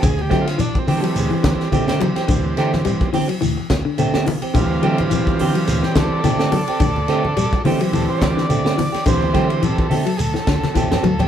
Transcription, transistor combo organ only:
X:1
M:4/4
L:1/16
Q:"Swing 16ths" 1/4=106
K:Dmix
V:1 name="Transistor combo organ"
(3^G2 =G2 =F2 (3D2 C2 A,2 (3^G,2 =G,2 [^F,G,]2- [F,G,]4- | [F,G,]6- [F,G,] z8 z | =f2 f6 f g [Ad]6- | [Ad]6 z2 A c [^cd]6 |
c2 c2 A A3 [^GA]8 |]
V:2 name="Transistor combo organ" clef=bass
z6 [E,G,C]6 z2 [E,G,C]2 | [E,G,C]6 z8 z2 | [E,G,C]8- [E,G,C]2 [E,G,C]2 z4 | z6 [E,G,C]6 z4 |
[E,G,C]6 z8 z2 |]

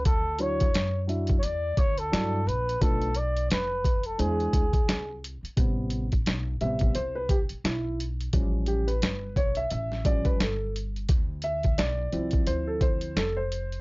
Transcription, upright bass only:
X:1
M:4/4
L:1/16
Q:"Swing 16ths" 1/4=87
K:Em
V:1 name="Upright bass" clef=bass
D,,4 F,,4 E,,2 D,,2 G,,2 _B,,,2 | B,,,4 =F,,,4 E,,2 D,,2 C,,3 z | [K:Am] A,,,4 B,,,2 A,,,2 C,,3 z B,,,4 | A,,,4 G,,,2 B,,,2 A,,,3 z G,,,4 |
D,,4 B,,,2 C,,2 D,,4 F,,,4 |]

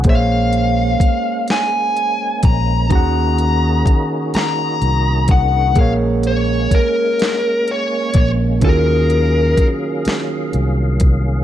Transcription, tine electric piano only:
X:1
M:6/8
L:1/8
Q:3/8=42
K:Bbm
V:1 name="Tine electric piano"
[B,Acd]6 | [E,DGAg]6 | [B,ABd]6 | [E,DFGA]6 |]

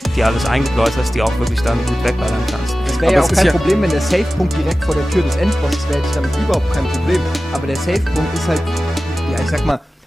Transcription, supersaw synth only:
X:1
M:4/4
L:1/16
Q:"Swing 16ths" 1/4=148
K:Bdor
V:1 name="Supersaw synth"
[B,Bcda]3 [B,Bcda]4 [B,Bcda]3 z2 [B,Bcdb]4 | [B,Bcda]3 [B,Bcda]4 [B,Bcda]3 z2 [B,Bcdb]4 | [DAcef]3 [DAcef]4 [DAcef]3 z2 [DAcea]4 | [DAcef]3 [DAcef]4 [DAcef]3 z [DAcef] z [DAceb] [DAcef] z |
[EBdfa]3 [EBdfa]4 [EBdfa]3 z2 [EBdfb]4 | [EBdfa]3 [EBdfa]4 [EBdfa]3 z2 [A,ABca]4 |]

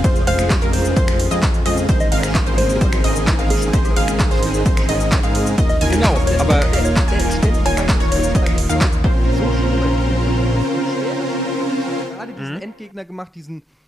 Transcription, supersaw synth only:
X:1
M:4/4
L:1/16
Q:1/4=130
K:Bbm
V:1 name="Supersaw synth"
[A,CFAc] z [A,CFAf]3 [A,CFAB]3 [A,CFAc]2 z [A,CFAe] z2 [A,CFAe]2 | [CEABc] z [CEABf]3 [CEABc]3 [CEABc]2 [CEABe]3 [CEABf]3 | [CEABc] z [CEABf]3 [CEABc]3 [CEABc]2 [CEABe]3 [CEABf]3 | [B,EFBe] z [B,EFBa]3 [B,EFBd]3 [B,EFBe]2 [B,EFBf]3 [B,EFBa]3 |
[B,EFBe] z [B,EFBa]3 [B,EFBd]3 [B,EFBe]2 z [B,EFBf] z2 [CDFBc]2- | [CDFBc]16- | [CDFBc]16 |]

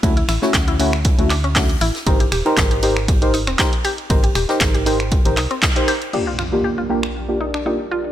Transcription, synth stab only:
X:1
M:4/4
L:1/16
Q:"Swing 16ths" 1/4=118
K:Eb
V:1 name="Synth stab"
[=A,^C=E^F] z2 [A,CEF]3 [A,CEF] z2 [A,CEF] z2 [A,CEF] z3 | [EGBc] z2 [EGBc]3 [EGBc] z2 [EGBc] z2 [EGBc] z3 | [EGBc] z2 [EGBc]3 [EGBc] z2 [EGBc] z3 [EGBc] z2 | [B,DFG] z2 [B,DFG]3 [B,DFG] z2 [B,DFG] z2 [B,DFG] z3 |]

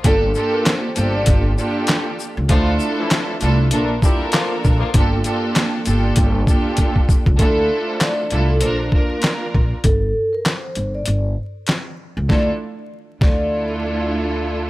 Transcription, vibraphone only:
X:1
M:4/4
L:1/16
Q:"Swing 16ths" 1/4=98
K:Dm
V:1 name="Vibraphone"
A3 B c3 d2 z6 z | z16 | z16 | A3 c d3 A c2 B2 z4 |
A3 B c3 d2 z6 z | d2 z4 d6 z4 |]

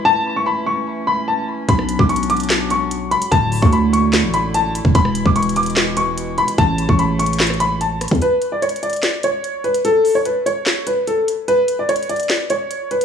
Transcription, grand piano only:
X:1
M:4/4
L:1/16
Q:1/4=147
K:Amix
V:1 name="Grand piano"
a3 c' b2 c'4 b2 a2 z2 | b3 d' c'2 d'4 c'4 b2 | a3 c' b2 c'4 b2 a2 z2 | b3 d' c'2 d'4 c'4 b2 |
a3 c' b2 c'4 b2 a2 z2 | B3 d c2 d4 c4 B2 | A3 c B2 c4 B2 A2 z2 | B3 d c2 d4 c4 B2 |]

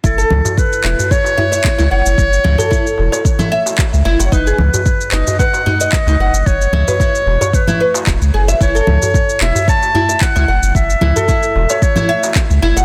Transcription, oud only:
X:1
M:4/4
L:1/16
Q:"Swing 16ths" 1/4=112
K:F#dor
V:1 name="Oud"
E A z4 E z c z E e2 E f z | z2 E A E z2 c2 E e4 E f | D G z4 D z B z D d2 D f z | z2 E B E z2 c2 E B z3 G e |
E A z4 E z c z E e2 E f z | z2 E A E z2 c2 E e4 E f |]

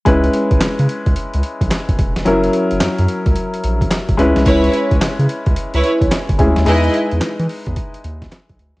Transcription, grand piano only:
X:1
M:4/4
L:1/8
Q:"Swing 16ths" 1/4=109
K:C#dor
V:1 name="Grand piano"
[G,CEB]8 | [F,CEA]6- [F,CEA] [G,CEB]- | [G,CEB]6- [G,CEB] [G,CEG] | [G,DEB]8 |]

